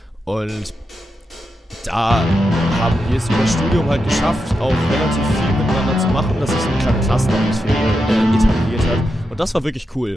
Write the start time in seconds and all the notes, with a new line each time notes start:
0.49 closed hi-hat
0.89 closed hi-hat
1.30 closed hi-hat
1.70 closed hi-hat
2.10 E1 E2, kick, crash
2.30 G1 G2, kick
2.50 E1 E2, snare, crash
2.69 A#1 A#2
2.90 E1 E2, kick, crash
3.12 kick
3.30 A1 A2, snare, crash
3.51 E1 E2
3.70 E1 E2, kick, crash
3.90 E1 E2, kick
4.08 D2 D3, snare, crash
4.51 kick, crash
4.69 E1 E2, kick
4.89 D2 D3, snare, crash
5.30 C2 C3, kick, crash
5.50 D2 D3, kick
5.69 C2 C3, snare, crash
5.89 F#2 F#3
6.08 C2 C3, kick, crash
6.29 kick
6.49 E2 E3, snare, crash
6.69 C2 C3
6.89 C2 C3, kick, crash
7.08 C2 C3, kick
7.29 A1 A2, snare, crash
7.67 D2 D3, kick, crash
7.89 kick
8.09 A2 A3, snare
8.20 high tom
8.30 mid tom
8.39 floor tom
8.47 E1 E2 B2 E3, kick, snare
8.77 E1 E2 B2 E3, kick, crash